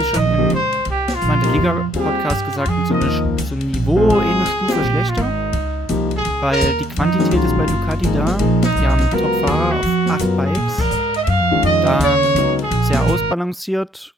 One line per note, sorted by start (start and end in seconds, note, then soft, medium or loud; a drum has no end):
0.00 0.13 C2 medium
0.00 0.19 A#4 medium
0.00 ride soft
0.14 0.49 A#1 medium
0.14 0.52 D#5 loud
0.14 hi-hat pedal medium
0.14 ride medium
0.38 0.50 F3 medium
0.38 0.50 A#3 medium
0.38 0.50 D#4 medium
0.38 0.50 G4 medium
0.50 0.85 C#2 medium
0.50 0.86 C5 loud
0.50 ride soft
0.73 ride soft
0.85 1.21 C2 medium
0.85 ride medium
0.90 1.16 G4 medium
1.08 snare medium
1.08 ride medium
1.14 1.84 F4 medium
1.21 1.57 A#1 medium
1.21 hi-hat pedal soft
1.44 1.57 F3 medium
1.44 1.57 A#3 medium
1.44 1.57 D#4 medium
1.44 1.57 G4 medium
1.44 ride medium
1.57 1.93 F2 medium
1.93 2.29 D#2 medium
1.93 2.16 G3 medium
1.93 2.16 C4 medium
1.93 2.15 F4 medium
1.93 2.16 G#4 medium
1.93 ride medium
1.99 2.59 G4 medium
2.30 2.65 G2 medium
2.30 hi-hat pedal medium
2.30 ride medium
2.53 ride soft
2.58 2.70 F4 medium
2.66 3.00 F2 medium
2.66 2.90 G#4 medium
2.66 ride medium
2.90 3.36 F3 medium
2.90 3.36 A#3 medium
2.90 3.36 D#4 medium
2.90 3.36 A#4 medium
2.90 3.24 D#5 medium
3.01 3.36 D#2 medium
3.01 ride medium
3.25 kick soft
3.37 3.72 C#2 medium
3.37 hi-hat pedal medium
3.37 ride medium
3.61 ride soft
3.73 4.08 A#1 medium
3.73 ride medium
3.96 4.43 G#3 medium
3.96 4.43 C4 medium
3.96 4.43 F4 medium
3.96 4.43 G#4 medium
4.09 4.44 G#1 medium
4.09 4.73 G#4 loud
4.09 ride medium
4.45 4.80 C#2 medium
4.45 hi-hat pedal soft
4.45 ride medium
4.68 4.81 G3 medium
4.68 4.81 C4 medium
4.68 4.81 F4 medium
4.68 5.10 G4 medium
4.68 4.81 G#4 medium
4.68 snare medium
4.68 ride medium
4.81 5.16 A#1 medium
5.09 5.23 F4 medium
5.17 5.52 G#1 medium
5.17 5.91 D#4 medium
5.17 ride medium
5.53 5.88 C#2 medium
5.53 ride medium
5.89 6.24 C2 medium
5.89 6.10 F3 medium
5.89 6.10 A#3 soft
5.89 6.10 D#4 medium
5.89 6.10 G4 medium
5.89 hi-hat pedal medium
5.89 ride medium
6.11 ride soft
6.16 6.48 G#4 medium
6.25 6.60 C#2 medium
6.25 ride medium
6.51 6.83 A#4 loud
6.61 6.96 D#2 medium
6.61 hi-hat pedal medium
6.61 ride medium
6.83 ride soft
6.96 7.31 F2 medium
6.96 7.36 D#4 medium
6.96 ride medium
7.19 7.66 D#3 medium
7.19 7.66 F#3 medium
7.19 7.66 G#3 medium
7.19 7.66 C#4 medium
7.19 snare medium
7.31 7.44 C#2 medium
7.31 8.06 F4 medium
7.31 ride medium
7.44 7.55 A#1 medium
7.55 7.67 G#1 medium
7.68 8.02 F#1 medium
7.68 hi-hat pedal medium
7.68 ride medium
7.91 ride soft
8.03 8.39 G#1 medium
8.03 8.25 F3 medium
8.03 8.25 A#3 soft
8.03 8.25 D#4 soft
8.03 8.25 G#4 medium
8.03 hi-hat pedal soft
8.03 ride medium
8.27 snare medium
8.27 ride soft
8.39 8.75 A#1 medium
8.39 8.61 F3 medium
8.39 8.61 A#3 medium
8.39 8.61 D#4 medium
8.39 8.61 G#4 medium
8.39 ride medium
8.63 9.16 D#4 medium
8.63 snare medium
8.63 ride medium
8.75 9.11 B1 medium
8.75 hi-hat pedal soft
8.88 snare soft
8.99 snare soft
8.99 ride soft
9.11 9.46 C#2 medium
9.11 9.66 F#3 medium
9.11 9.66 B3 medium
9.11 9.66 F4 medium
9.11 9.67 A#4 medium
9.11 9.49 A#4 medium
9.11 ride soft
9.47 9.82 D#2 medium
9.47 9.73 G#4 loud
9.47 ride medium
9.71 10.20 F#4 medium
9.83 10.18 F2 medium
9.83 ride medium
10.06 snare soft
10.19 10.55 F#2 medium
10.19 10.40 F#3 medium
10.19 10.41 B3 medium
10.19 10.41 F4 medium
10.19 10.41 A#4 medium
10.19 hi-hat pedal soft
10.19 ride medium
10.45 10.82 G#4 medium
10.55 10.67 A#2 medium
10.55 ride medium
10.67 10.79 G#2 medium
10.78 10.90 F2 medium
10.78 11.15 A#4 loud
10.78 kick medium
10.78 crash medium
10.91 11.26 G#2 medium
10.91 hi-hat pedal medium
11.14 11.22 D#5 medium
11.14 ride soft
11.23 11.30 E5 medium
11.27 11.39 F#2 medium
11.27 11.64 F5 loud
11.27 ride medium
11.39 11.52 F2 medium
11.51 11.62 C#2 medium
11.51 11.97 D#3 medium
11.51 11.98 G#3 medium
11.51 11.98 C#4 medium
11.51 11.98 F4 medium
11.62 11.98 F2 medium
11.62 11.98 D#5 loud
11.62 ride medium
11.87 ride soft
11.99 12.34 D#2 medium
11.99 hi-hat pedal medium
11.99 ride medium
12.03 12.56 C#5 loud
12.23 snare soft
12.23 ride soft
12.35 12.70 C#2 medium
12.35 12.57 C#3 medium
12.35 12.57 F#3 medium
12.35 12.57 B3 medium
12.35 12.57 D#4 medium
12.35 hi-hat pedal medium
12.35 ride medium
12.59 13.00 G#4 medium
12.59 ride soft
12.71 13.06 A#1 medium
12.71 ride medium
12.93 snare medium
12.93 ride medium
12.99 13.33 A#4 loud
13.06 13.33 G#1 medium
13.06 hi-hat pedal medium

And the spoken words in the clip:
ich schon im Mandeliga-Podcast gesagt, so, eine, so ein Niveau, eh eine Stufe schlechter. Weil die Quantität ist bei Ducati da. Die haben Top-Fahrer auf acht Bikes. Dann sehr ausbalanciert